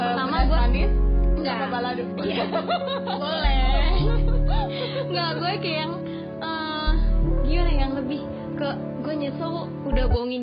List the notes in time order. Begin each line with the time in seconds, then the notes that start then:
Already playing: F#3 G#3 C#4 F4 G#4 A#4
0.38 G1
0.74 F#3 C#4
0.78 F#1 F4 G#4
0.82 C#5
2.81 C#5
3.21 F5
3.43 F1 F5
3.62 D#1 C6
3.99 D1 D3 A3 D4 E4 C#5
4.03 E4 F#4
4.07 C#5
6.86 D#1
7.22 D3 D4
7.27 D1 E4 F#4
7.31 C5
7.37 C#5
9.92 D1 C#5 A5
10.10 D2 A4 F#5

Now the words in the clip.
eh, pertama gue manis Enggak. balado Iya. Boleh. Enggak, gue kayak yang eh gimana yang lebih ke gue nyesel udah bohongin